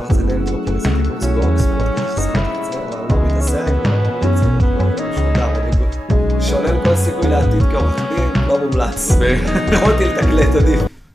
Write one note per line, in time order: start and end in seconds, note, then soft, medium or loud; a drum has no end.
0.00 3.07 A3 medium
0.00 3.06 F#5 medium
0.00 3.07 C#6 medium
0.00 5.68 E6 medium
0.09 0.55 F#1 loud
0.09 1.17 F#3 medium
0.09 1.18 A3 medium
0.09 1.18 C#4 medium
0.09 1.19 E4 medium
0.09 1.19 G#4 loud
0.09 kick loud
0.09 closed hi-hat medium
0.09 cabasa soft
0.30 closed hi-hat soft
0.47 closed hi-hat medium
0.47 cabasa medium
0.67 0.78 F#1 medium
0.67 closed hi-hat soft
0.67 cabasa soft
0.85 1.09 C#2 medium
0.85 snare loud
0.85 closed hi-hat medium
0.85 cabasa soft
1.05 closed hi-hat soft
1.21 1.43 B1 medium
1.21 3.05 F#3 medium
1.21 3.05 A3 medium
1.21 3.05 C#4 medium
1.21 2.20 C#4 loud
1.21 3.06 E4 medium
1.21 3.06 G#4 loud
1.21 closed hi-hat medium
1.21 cabasa medium
1.42 1.64 E2 loud
1.42 closed hi-hat soft
1.42 cabasa soft
1.60 kick loud
1.60 closed hi-hat medium
1.60 cabasa soft
1.79 1.90 A1 medium
1.79 closed hi-hat soft
1.97 snare medium
1.97 closed hi-hat medium
1.97 cabasa medium
2.17 2.28 F#1 medium
2.17 2.38 D#4 loud
2.17 closed hi-hat soft
2.17 cabasa soft
2.34 2.47 F#1 loud
2.34 2.93 E4 loud
2.34 snare loud
2.34 closed hi-hat medium
2.34 cabasa soft
2.55 closed hi-hat soft
2.72 closed hi-hat medium
2.72 cabasa medium
2.92 closed hi-hat soft
2.92 cabasa soft
3.08 3.55 C#2 loud
3.08 4.17 E3 medium
3.08 3.42 G#3 loud
3.08 4.18 B3 medium
3.08 4.18 C#4 medium
3.08 4.18 D#4 medium
3.08 4.19 G#4 loud
3.08 5.70 C#5 medium
3.08 9.06 G#5 medium
3.08 5.70 B5 medium
3.08 kick loud
3.08 closed hi-hat medium
3.08 cabasa soft
3.30 closed hi-hat soft
3.41 3.49 C#4 medium
3.47 4.25 B3 loud
3.47 closed hi-hat medium
3.47 cabasa medium
3.67 3.78 C#2 medium
3.67 closed hi-hat soft
3.67 cabasa soft
3.85 4.09 G#2 medium
3.85 snare loud
3.85 closed hi-hat medium
3.85 cabasa soft
4.05 closed hi-hat soft
4.21 4.44 F#2 medium
4.21 5.69 E3 loud
4.21 5.70 B3 medium
4.21 5.70 C#4 medium
4.21 4.60 C#4 loud
4.21 5.71 D#4 medium
4.21 5.71 G#4 loud
4.21 closed hi-hat medium
4.21 cabasa medium
4.42 4.59 B2 loud
4.42 kick medium
4.42 closed hi-hat soft
4.42 cabasa soft
4.60 4.76 F#2 soft
4.60 5.00 B3 loud
4.60 kick loud
4.60 closed hi-hat medium
4.60 cabasa soft
4.80 4.91 F#2 medium
4.80 closed hi-hat soft
4.98 5.73 D#4 loud
4.98 closed hi-hat medium
4.98 cabasa medium
5.17 5.56 C#2 medium
5.17 closed hi-hat soft
5.17 cabasa soft
5.35 snare loud
5.35 closed hi-hat medium
5.35 cabasa soft
5.55 5.99 B1 medium
5.55 closed hi-hat soft
5.72 9.07 C#5 medium
5.72 9.07 D#6 loud
5.72 kick loud
5.72 closed hi-hat medium
5.72 cabasa medium
5.92 closed hi-hat soft
5.92 cabasa soft
6.08 6.55 B1 loud
6.08 7.17 F#3 medium
6.08 7.18 G#3 medium
6.08 6.50 G#3 medium
6.08 7.18 C#4 medium
6.08 7.18 D#4 medium
6.08 7.19 G#4 loud
6.08 kick loud
6.08 closed hi-hat medium
6.08 cabasa soft
6.30 closed hi-hat soft
6.47 7.23 B3 loud
6.47 closed hi-hat loud
6.47 cabasa medium
6.67 6.78 B1 medium
6.67 closed hi-hat soft
6.67 cabasa soft
6.85 7.09 F#2 medium
6.85 snare loud
6.85 closed hi-hat medium
6.85 cabasa soft
7.05 closed hi-hat soft
7.21 7.44 D#2 medium
7.21 9.05 F#3 loud
7.21 9.05 A3 medium
7.21 7.62 B3 loud
7.21 9.06 C#4 medium
7.21 9.06 D#4 medium
7.21 9.06 G#4 loud
7.21 closed hi-hat medium
7.21 cabasa medium
7.42 7.65 A2 loud
7.42 kick medium
7.42 closed hi-hat soft
7.42 cabasa soft
7.60 8.73 C#4 loud
7.60 kick loud
7.60 closed hi-hat medium
7.60 cabasa soft
7.80 7.91 D#2 medium
7.80 closed hi-hat soft
7.98 snare medium
7.98 closed hi-hat medium
7.98 cabasa medium
8.17 8.28 B1 medium
8.17 closed hi-hat soft
8.17 cabasa soft
8.35 8.47 B1 loud
8.35 snare loud
8.35 closed hi-hat medium
8.35 cabasa soft
8.55 closed hi-hat soft
8.72 kick medium
8.72 closed hi-hat medium
8.72 cabasa medium
8.92 closed hi-hat soft
8.92 cabasa soft
9.08 9.55 E1 medium
9.08 10.18 E3 medium
9.08 10.17 F#3 medium
9.08 10.18 B3 medium
9.08 9.26 B3 loud
9.08 10.18 D#4 medium
9.08 10.19 G#4 loud
9.08 10.87 B4 medium
9.08 10.87 F#5 medium
9.08 10.87 G#5 medium
9.08 kick loud
9.08 closed hi-hat medium
9.08 cabasa soft
9.30 closed hi-hat soft
9.47 10.24 D#4 loud
9.47 closed hi-hat loud
9.47 cabasa medium
9.67 9.78 E1 medium
9.67 closed hi-hat soft
9.67 cabasa soft
9.85 10.09 B1 medium
9.85 snare loud
9.85 closed hi-hat medium
9.85 cabasa soft
10.05 closed hi-hat soft
10.20 10.44 G#1 medium
10.20 10.87 F#3 loud
10.20 10.87 B3 medium
10.20 10.53 C#4 loud
10.20 10.87 D#4 medium
10.20 10.87 E4 medium
10.20 10.87 G#4 loud
10.20 kick loud
10.20 closed hi-hat medium
10.20 cabasa medium
10.42 10.59 B1 loud
10.42 kick medium
10.42 closed hi-hat soft
10.42 cabasa soft
10.53 10.62 C#4 medium
10.60 10.76 G#1 soft
10.60 10.87 B3 medium
10.60 kick loud
10.60 closed hi-hat medium
10.60 cabasa soft
10.80 10.87 G#1 medium
10.80 closed hi-hat soft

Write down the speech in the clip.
רוצה name dropping, עשיתי קורס באוקספורד כזה של זכויות יוצרים, אבל אני לא מתעסק ולא ממליץ, הנה זה משודר, אני שולל כל סיכוי לעתיד כעורך דין, לא מומלץ. קחו אותי לתקלט, עדיף.